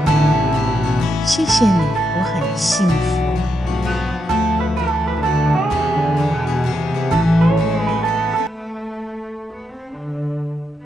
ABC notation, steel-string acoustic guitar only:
X:1
M:3/4
L:1/8
Q:"Swing" 1/4=128
K:A
V:1 name="Steel-string acoustic guitar"
[A,,E,B,CE]2 [E,B,CE] [B,CE] [E,B,CE]2 | [A,,E,A,CE]2 [E,A,CE]2 [E,A,CE]2 | [B,,F,B,DF]2 [F,B,DF] [B,DF] [F,B,DF]2 | [D,A,DF]2 [D,A,DF]2 [D,A,DF]2 |
[E,,B,,E,G,B,G]2 [E,G,B,G] [E,G,B,G] [E,G,B,G] [E,G,B,G] | [A,,E,A,CA]2 [E,A,CA] [A,CA] [E,A,CA] [A,CA] |]